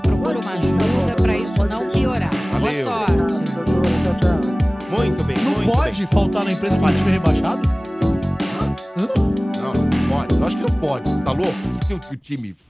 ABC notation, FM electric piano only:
X:1
M:4/4
L:1/16
Q:"Swing 16ths" 1/4=79
K:Edor
V:1 name="FM electric piano"
[F,A,CEF]3 [F,A,CEF]3 [F,A,CEF]4 [F,A,CEF] z4 z | [G,A,B,DG]3 [G,A,B,DF]3 [G,A,B,DF]4 [G,A,B,DF] z4 z | [F,A,CEF]3 [F,A,CEF]3 [F,A,CEF]4 [F,A,CEF] z4 z | [G,A,B,DG]3 [G,A,B,DF]3 [G,A,B,DF]4 [G,A,B,DF] z4 z |]